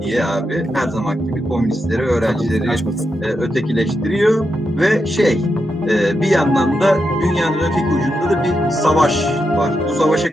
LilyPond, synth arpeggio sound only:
\new Staff \with { instrumentName = "Synth arpeggio sound" } { \clef bass \time 4/4 \key f \dorian \tempo 4 = 117 c16 f,16 c16 ees16 f,16 c16 f,16 c16 ees16 f,16 c16 f,16 c16 ees16 f,16 c16 | f,16 c16 ees16 f,16 c16 f,16 c16 ees16 f,16 c16 f,16 c16 ees16 f,16 c16 f,16 | c16 ees16 f,16 c16 f,16 c16 ees16 f,16 c16 f,16 f16 bes,16 f,16 aes16 f,16 f,16 | ees16 f,16 c16 f,16 c16 ees16 f,16 c16 f,16 c16 ees16 f,16 c16 f,16 c16 ees16 |
f,16 c16 f,16 c16 ees16 f,16 c16 f,16 c16 ees16 f,16 c16 f,16 c16 ees16 f,16 | }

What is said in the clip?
diye abi her zaman gibi komünistleri, öğrencileri e, ötekileştiriyor ve şey e, bir yandan da dünyanın öteki ucunda da bir savaş var. Bu savaşa